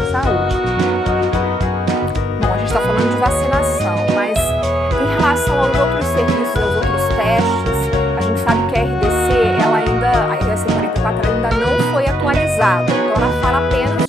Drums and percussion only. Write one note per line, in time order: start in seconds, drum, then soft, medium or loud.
0.23 kick loud
0.23 closed hi-hat medium
0.51 kick medium
0.51 closed hi-hat medium
0.66 snare soft
0.79 snare loud
0.79 closed hi-hat medium
1.06 kick medium
1.06 closed hi-hat medium
1.21 snare soft
1.33 kick medium
1.33 closed hi-hat medium
1.61 kick medium
1.61 closed hi-hat medium
1.88 snare loud
1.88 closed hi-hat medium
2.15 kick medium
2.15 closed hi-hat medium
2.43 kick loud
2.43 closed hi-hat medium
2.70 kick medium
2.70 closed hi-hat medium
2.99 snare loud
2.99 closed hi-hat medium
3.26 kick medium
3.26 closed hi-hat medium
3.41 snare soft
3.53 kick medium
3.53 closed hi-hat medium
3.81 closed hi-hat medium
3.96 snare soft
4.08 snare loud
4.08 closed hi-hat medium
4.36 kick medium
4.36 closed hi-hat medium
4.63 closed hi-hat medium
4.91 kick medium
4.91 closed hi-hat medium
5.19 snare loud
5.19 closed hi-hat medium
5.47 kick medium
5.47 closed hi-hat medium
5.62 snare soft
5.74 kick medium
5.74 closed hi-hat medium
6.01 closed hi-hat medium
6.16 snare soft
6.28 snare loud
6.28 closed hi-hat medium
6.56 kick medium
6.56 open hi-hat medium
6.83 kick loud
6.83 closed hi-hat medium
7.11 kick medium
7.11 closed hi-hat medium
7.38 snare loud
7.38 closed hi-hat medium
7.66 kick medium
7.66 closed hi-hat medium
7.81 snare soft
7.93 kick medium
7.93 closed hi-hat medium
8.21 closed hi-hat medium
8.36 snare soft
8.49 snare loud
8.49 closed hi-hat medium
8.75 kick medium
8.75 closed hi-hat medium
9.03 kick loud
9.03 closed hi-hat medium
9.31 kick medium
9.31 closed hi-hat medium
9.60 snare medium
9.60 closed hi-hat medium
9.86 kick medium
9.86 closed hi-hat medium
10.14 kick medium
10.14 closed hi-hat medium
10.41 kick medium
10.41 closed hi-hat medium
10.68 snare loud
10.68 closed hi-hat medium
10.96 kick medium
10.96 closed hi-hat medium
11.24 kick loud
11.24 closed hi-hat medium
11.51 kick medium
11.51 closed hi-hat medium
11.66 snare soft
11.79 snare loud
11.79 closed hi-hat medium
12.07 kick medium
12.07 closed hi-hat medium
12.34 kick medium
12.34 closed hi-hat medium
12.61 closed hi-hat medium
12.88 snare loud
12.88 closed hi-hat medium
13.15 kick medium
13.15 open hi-hat medium
13.43 kick loud
13.43 closed hi-hat medium
13.71 kick medium
13.71 closed hi-hat medium
13.85 snare soft
13.99 snare loud
13.99 closed hi-hat medium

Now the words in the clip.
de saúde. Bom, a gente está falando de vacinação, mas em relação aos outros serviços e aos outros testes, a gente sabe que a RDC, ela ainda, a RDC 44, ela ainda não foi atualizada. Então, ela fala apenas